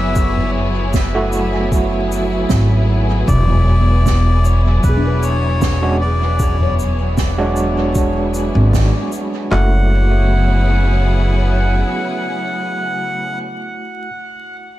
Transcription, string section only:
Already playing: F#3 B3 E4 G#4
9.52 C#3
9.64 F#3
9.76 B3
9.87 E4
9.99 G#4

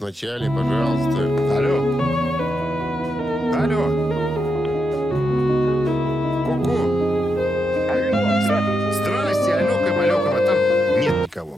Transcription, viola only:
0.40 E4
1.18 G#4
1.99 C#5
2.39 B4
3.18 A#4
3.59 G#4
4.11 A#4
4.36 G#4
5.11 F#4
5.86 E4
6.61 G#4
7.39 C5
8.13 F5
8.49 D#5
9.23 D5
9.59 C5
10.10 D5
10.31 C5
11.06 A#4

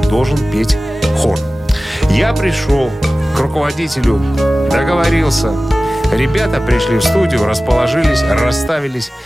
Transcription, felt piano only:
0.03 G#3
0.36 D#4
0.70 G#4
1.02 C5
2.02 D#3
2.35 D#4
2.69 G#4
3.02 C5
4.03 C#3
4.37 G#3
4.70 E4
5.05 E3
5.38 E4
6.04 A3
6.37 E4
6.70 A3
7.04 E4
7.38 A3
7.71 E4
8.04 C#3
8.37 G#4

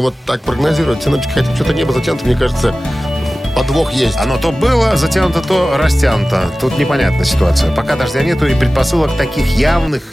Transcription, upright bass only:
0.46 D2
1.06 C#2
1.36 B1
1.66 A1
2.25 E1
2.85 D2
3.44 A1
4.04 A1
4.63 B1
4.93 C#2
5.22 D2
5.82 C#2
6.12 B1
6.41 A1
7.01 B1
7.31 C#2
7.60 D2
8.20 C#2
8.49 B1
8.79 A1
9.38 E1

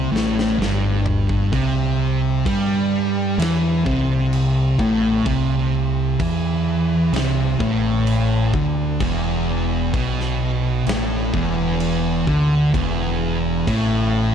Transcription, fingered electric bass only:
0.12 A1
0.59 G1
1.53 C2
2.46 G2
3.38 E2
3.86 C2
4.79 A1
5.26 C2
6.20 E2
7.13 C2
7.60 A1
8.54 D2
9.01 E1
9.93 B1
10.87 A1
11.33 E1
12.28 D2
12.74 E1
13.67 A1

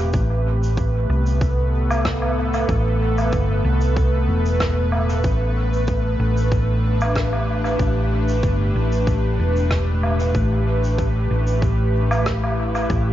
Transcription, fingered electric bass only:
Already playing: E1
0.14 A1
1.10 C2
2.69 A1
3.33 G1
3.65 C2
4.28 E1
5.24 A1
6.19 A1
7.80 A1
8.43 G1
8.76 A1
9.39 E1
10.35 A1
11.31 A1
12.90 A1

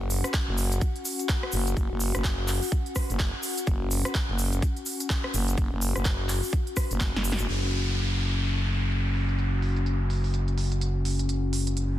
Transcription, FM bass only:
Already playing: F#1
0.48 F#1
1.53 F#1
1.91 F#1
2.15 F#1
3.10 F#1
3.67 F#1
4.29 F#1
5.34 F#1
5.72 F#1
5.96 F#1
6.91 F#1
7.15 F#1
7.38 F#1
7.48 F#1

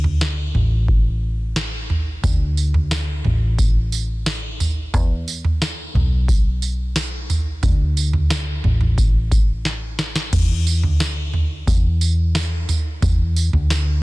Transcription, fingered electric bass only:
Already playing: D2
0.55 A1
2.24 D2
3.25 A1
4.94 E2
5.95 B1
7.63 D2
8.64 A1
10.33 E2
10.84 D2
11.67 E2
13.02 E2
13.53 D2

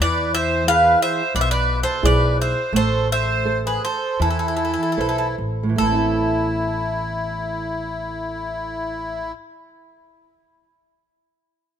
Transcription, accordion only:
0.02 B4
0.35 C5
0.69 B4
1.02 C5
1.35 B4
1.42 C5
1.50 B4
1.83 A4
2.05 B4
2.40 C5
2.75 A4
3.11 C5
3.65 G#4
3.84 A4
4.22 E4
5.80 E4

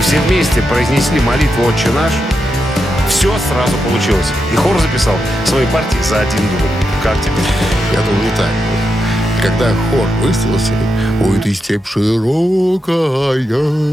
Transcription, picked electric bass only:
0.07 A1
0.29 A1
0.52 D2
0.74 D2
0.96 G1
1.19 A1
1.42 A1
1.64 A1
1.87 D2
2.31 C2
2.53 C2
2.76 F#1
3.21 G1
3.44 D2
3.66 G1
3.89 G2
4.11 D2
4.34 D2
4.57 G#1
4.80 A1
5.02 A1
5.24 A1
5.46 B1
5.92 C2
6.15 C2
6.38 F#1
6.82 G1
7.04 D2
7.27 G1
7.49 G2
7.72 A1

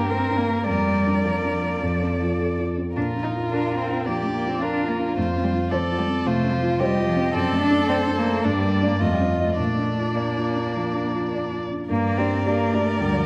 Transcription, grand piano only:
Already playing: G2 A#3 D4
0.11 A#4
0.31 D4
0.49 A#3
0.68 F2
0.88 A#3
1.06 D4
1.25 A#4
1.44 D4
1.64 A#3
1.83 F2
2.02 C4
2.21 F4
2.39 A4
2.59 F4
2.78 C4
2.97 A#2
3.15 D4
3.35 F4
3.52 A#4
3.71 F4
3.90 D4
4.08 F3
4.26 D4
4.45 F4
4.62 A#4
4.81 F4
5.00 D4
5.17 F2
5.36 C4
5.55 F4
5.72 C5
5.91 F4
6.09 C4
6.26 C3
6.44 C4
6.62 F4
6.81 C5
6.98 F4
7.16 C4
7.34 F#2
7.52 A3
7.71 D4
7.89 D5
8.07 D4
8.26 A3
8.44 G2
8.63 A#3
8.82 D4 D5
9.01 F2
9.21 C4
9.40 F4 D#5
9.59 A#2
9.78 D4
9.98 F4
10.17 D5
10.37 F4
10.56 D4
10.76 F3
10.94 D4
11.14 F4
11.33 D5
11.52 F4
11.71 D4
11.90 G2
12.18 D4 G4 D5
12.45 D4 G4 D5
12.73 D4 G4 D5
13.01 D2

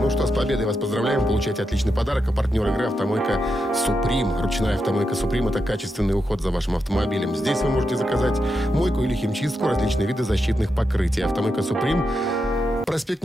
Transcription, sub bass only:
Already playing: A#1
0.51 F1
1.18 A#1
1.32 C2
1.71 C2
2.12 C2
2.66 G1
3.32 D#1
3.46 D#1
3.86 D#1
4.26 D#1
4.66 A#1
5.20 D#1
5.60 F1
6.00 F1
6.40 F1
6.94 C2
7.61 F1
7.74 A#1
8.15 A#1
8.55 A#1
9.08 F1
9.75 A#1
9.89 C2
10.29 C2
10.69 C2
11.23 G1
11.90 D#1
12.03 D#1
12.43 D#1

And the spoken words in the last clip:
Ну что, с победой вас поздравляем. Получайте отличный подарок. А партнер игры «Автомойка Суприм». Ручная «Автомойка Суприм»— это качественный уход за вашим автомобилем. Здесь вы можете заказать мойку или химчистку, различные виды защитных покрытий. «Автомойка Суприм» Проспект